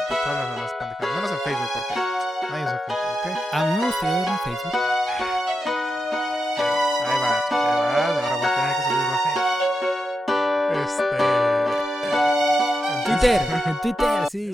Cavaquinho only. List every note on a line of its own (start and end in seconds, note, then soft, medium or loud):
0.00 0.11 D#5 soft
0.00 0.10 F#5 soft
0.10 0.55 G#4 medium
0.10 0.56 B4 medium
0.10 0.56 E5 medium
0.10 0.57 F#5 medium
0.56 0.80 G#4 soft
0.56 0.80 B4 soft
0.56 0.80 E5 soft
0.56 0.79 F#5 soft
0.80 1.02 B4 soft
0.80 1.02 E5 soft
0.80 1.02 F#5 soft
1.02 1.48 G#4 medium
1.02 1.49 B4 medium
1.02 1.49 C#5 medium
1.02 1.50 F5 medium
1.50 1.95 G#4 soft
1.50 1.96 B4 soft
1.50 1.95 C#5 soft
1.50 1.96 F5 soft
1.95 2.41 F#4 medium
1.95 2.41 A#4 medium
1.95 2.42 C#5 medium
1.95 2.42 F#5 medium
2.42 2.66 F#4 soft
2.42 2.67 A#4 soft
2.42 2.66 C#5 soft
2.42 2.65 F#5 soft
2.66 2.89 A#4 soft
2.66 2.89 C#5 soft
2.66 2.88 F#5 soft
2.89 3.34 G#4 medium
2.89 3.34 B4 medium
2.89 3.34 D#5 medium
2.89 3.35 G#5 medium
3.35 3.59 G#4 soft
3.35 3.59 B4 soft
3.35 3.59 D#5 soft
3.35 3.58 G#5 soft
3.59 3.81 B4 soft
3.59 3.82 D#5 soft
3.59 3.81 G#5 soft
3.81 4.25 G#4 medium
3.81 4.26 B4 medium
3.81 4.25 C#5 medium
3.81 4.27 F5 medium
4.26 4.73 G#4 soft
4.26 4.72 B4 soft
4.26 4.73 C#5 medium
4.26 4.73 F5 soft
4.73 5.19 F#4 medium
4.73 5.19 B4 medium
4.73 5.19 D#5 medium
4.73 5.21 F#5 medium
5.19 5.65 F#4 soft
5.19 5.66 A#4 soft
5.19 5.66 C#5 medium
5.19 5.66 F#5 medium
5.65 6.11 D#4 medium
5.65 6.12 B4 medium
5.65 6.12 D#5 medium
5.65 6.13 F#5 medium
6.12 6.58 D#4 medium
6.12 6.58 B4 soft
6.12 6.59 D#5 soft
6.12 6.59 F#5 soft
6.58 7.04 D4 medium
6.58 7.05 B4 medium
6.58 7.05 D5 medium
6.58 7.07 F#5 medium
7.06 7.30 D4 soft
7.06 7.29 B4 soft
7.06 7.29 D5 medium
7.06 7.28 F#5 soft
7.30 7.50 B4 soft
7.30 7.51 D5 soft
7.30 7.51 F#5 soft
7.51 7.95 D4 medium
7.51 7.96 B4 medium
7.51 7.97 D5 medium
7.51 7.98 F#5 medium
7.96 8.42 D4 soft
7.96 8.43 B4 soft
7.96 8.43 D5 medium
7.96 8.43 F#5 medium
8.42 8.89 F#4 medium
8.42 8.89 A#4 medium
8.42 8.90 C#5 medium
8.42 8.90 F#5 medium
8.90 9.34 F#4 medium
8.90 9.35 A#4 medium
8.90 9.35 C#5 soft
8.90 9.35 F#5 medium
9.35 9.80 F#4 medium
9.35 9.81 A#4 medium
9.35 9.82 C#5 medium
9.35 9.82 F#5 medium
9.82 10.27 F#4 soft
9.82 10.27 A#4 soft
9.82 10.28 C#5 soft
9.82 10.28 F#5 soft
10.28 10.73 D4 medium
10.28 10.73 G4 medium
10.28 10.74 B4 medium
10.28 10.75 D5 medium
10.74 10.98 D4 soft
10.74 10.98 G4 soft
10.74 10.98 B4 medium
10.74 10.97 D5 soft
10.98 11.18 G4 soft
10.98 11.18 B4 soft
10.98 11.19 D5 medium
11.19 11.65 D4 medium
11.19 11.65 G4 medium
11.19 11.66 B4 medium
11.19 11.66 D5 loud
11.66 12.11 D4 soft
11.66 12.12 G4 soft
11.66 12.12 B4 medium
11.66 12.12 D5 medium
12.12 12.58 D4 medium
12.12 12.58 B4 medium
12.12 12.59 D5 medium
12.12 12.60 F#5 medium
12.59 13.04 D4 soft
12.59 13.05 B4 medium
12.59 13.05 D5 medium
12.59 13.06 F#5 medium
13.05 13.51 F#4 medium
13.05 13.50 A#4 medium
13.05 13.51 C#5 medium
13.05 13.52 F#5 medium
13.51 13.98 F#4 soft
13.51 13.98 A#4 soft
13.51 13.98 C#5 soft
13.51 13.98 F#5 soft
13.99 14.28 D4 medium
13.99 14.28 A4 medium
13.99 14.28 D5 medium
13.99 14.28 F#5 medium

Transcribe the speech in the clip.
pues todas las demás pendejadas. Menos en Facebook porque nadie usa Facebook, ¿ok? A mí me gustaría verlo en Facebook. Ahí vas, ahí vas, güey, ahí vas. Ahora voy a tener que subirlo a Facebook. Este. En Twitter, en Twitter, sí.